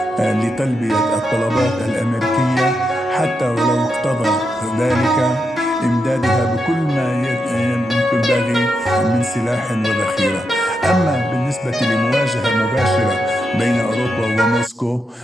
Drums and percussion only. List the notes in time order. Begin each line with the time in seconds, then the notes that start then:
0.24 tabla te
0.40 tabla te
0.55 tabla ke
0.73 tabla te
0.90 tabla tin, tabla ge
1.23 tabla na
1.56 tabla tin, tabla ge
2.23 tabla na, tabla ge
2.57 tabla te
2.74 tabla ge
2.90 tabla na
3.56 tabla tin
3.90 tabla na
4.23 tabla te
4.40 tabla te
4.56 tabla ke
4.73 tabla te
4.89 tabla na, tabla ge
5.22 tabla te
5.56 tabla te
5.73 tabla te
5.89 tabla ke
6.05 tabla te
6.23 tabla na, tabla ge
6.89 tabla te
7.05 tabla te
7.21 tabla ke
7.38 tabla te
7.54 tabla tin, tabla ge
7.87 tabla te
8.20 tabla te
8.53 tabla te
8.85 tabla na, tabla ge
9.85 tabla te
10.17 tabla te
10.50 tabla te
10.83 tabla na, tabla ge
11.80 tabla te
12.12 tabla te
12.45 tabla te
12.78 tabla na, tabla ge
13.41 tabla te
13.57 tabla te
13.74 tabla ke
13.90 tabla te
14.06 tabla tin, tabla ge
14.38 tabla na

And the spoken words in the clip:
لتلبية الطلبات الأمريكية حتى ولو اقتضى ذلك إمدادها بكل ما ينبغي من سلاح وذخيرة. أما بالنسبة لمواجهة مباشرة بين أوروبا وموسكو